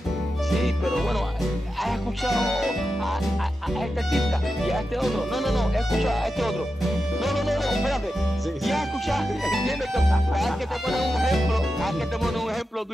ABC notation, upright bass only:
X:1
M:4/4
L:1/8
Q:"Swing" 1/4=133
K:D
V:1 name="Upright bass" clef=bass
D,,4 A,,,4 | G,,,4 D,,4 | D,,4 A,,,4 | A,,,4 D,,4 |
G,,,4 D,,4 | G,,,4 D,,4 | D,,4 D,,2 E,,2 |]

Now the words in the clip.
sí, pero bueno, ¿has escuchado a, a, este artista y a este otro? No, no, no, he escuchado a este otro. No, no, no, no, espérate. y has escuchado, ¿entiendes? Cada vez que te ponen un ejemplo, cada vez que te ponen un ejemplo, tú